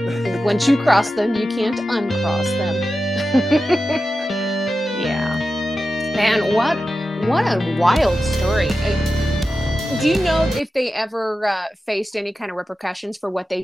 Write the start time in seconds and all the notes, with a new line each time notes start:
Already playing: A#2 C#4 A#4
0.25 F4
0.62 C#4
0.99 F4
1.36 A#3
1.73 F4
2.10 G2 C5
2.46 B3
2.82 G4 D5
3.20 D4
3.56 B3 E5
3.93 D4
4.30 G3 D5
4.67 D4 C5
4.87 B4
5.04 D#2 D#5
5.41 D#3
5.77 G4 D#5
6.14 G3
6.51 D#3
6.87 G3
7.23 A#2
7.60 G3
7.90 B4
7.96 D1 D2 C5, kick, closed hi-hat
8.33 D3, closed hi-hat
8.69 D1 F4 D5, snare, closed hi-hat
9.06 closed hi-hat
9.42 D1 D3 E5, kick, closed hi-hat
9.79 closed hi-hat
10.00 C5
10.15 A1 A2, snare, closed hi-hat
10.52 A#4, closed hi-hat